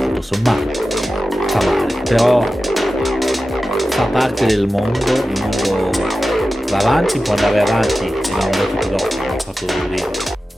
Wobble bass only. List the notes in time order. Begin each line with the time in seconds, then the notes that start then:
Already playing: C2
0.46 D2
0.74 A1
1.03 G1
1.90 C2
2.18 G1
2.64 G1
2.93 C2
3.34 C2
3.63 G1
3.92 G1
4.37 G2
4.78 F1
5.24 C2
5.65 A1
6.51 C2
6.80 A1
7.26 A1
7.55 C2
7.96 C2
8.24 A1
8.53 A1
8.99 A1
9.11 C2
9.69 D2
9.98 A1
10.26 G1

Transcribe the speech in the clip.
tutto sommato. Fa male però fa parte del mondo il mondo va avanti può andare avanti e lo hanno detto i piloti l'hanno fatto devo dire